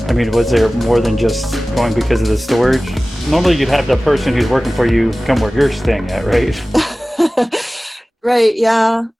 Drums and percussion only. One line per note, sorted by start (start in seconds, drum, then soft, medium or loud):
0.09 kick loud
0.09 closed hi-hat medium
0.09 ride medium
0.09 shaker soft
0.24 shaker soft
0.33 cross-stick medium
0.33 open hi-hat loud
0.33 shaker medium
0.48 shaker soft
0.57 kick loud
0.57 snare loud
0.57 closed hi-hat medium
0.57 ride medium
0.57 shaker soft
0.72 shaker soft
0.81 cross-stick medium
0.81 open hi-hat loud
0.81 shaker medium
0.95 closed hi-hat soft
0.95 shaker soft
1.05 closed hi-hat medium
1.05 ride medium
1.05 shaker soft
1.19 closed hi-hat soft
1.19 shaker soft
1.29 open hi-hat loud
1.29 shaker medium
1.43 closed hi-hat soft
1.43 shaker soft
1.53 snare loud
1.53 closed hi-hat medium
1.53 ride medium
1.53 shaker soft
1.67 closed hi-hat medium
1.67 shaker soft
1.77 open hi-hat loud
1.77 shaker medium
1.91 closed hi-hat medium
1.91 shaker soft
2.01 snare soft
2.01 closed hi-hat medium
2.01 ride medium
2.01 shaker soft
2.15 cross-stick medium
2.15 closed hi-hat soft
2.15 shaker soft
2.25 open hi-hat loud
2.25 shaker medium
2.39 closed hi-hat soft
2.39 shaker soft
2.49 snare loud
2.49 closed hi-hat medium
2.49 ride medium
2.49 shaker soft
2.63 closed hi-hat soft
2.63 shaker soft
2.73 open hi-hat loud
2.73 shaker medium
2.87 cross-stick medium
2.87 open hi-hat medium
2.87 shaker soft
2.97 kick loud
2.97 crash medium
3.21 open hi-hat loud
3.45 kick loud
3.45 snare loud
3.69 cross-stick medium
3.69 open hi-hat loud
3.93 kick loud
4.17 open hi-hat loud
4.41 kick loud
4.41 snare loud
4.65 cross-stick medium
4.65 open hi-hat loud
4.89 kick loud
5.13 open hi-hat loud
5.37 kick loud
5.37 snare loud
5.61 open hi-hat loud
5.85 kick loud
5.99 cross-stick medium
6.09 open hi-hat loud
6.33 kick loud
6.33 snare loud
6.47 kick medium
6.57 open hi-hat loud
6.71 open hi-hat medium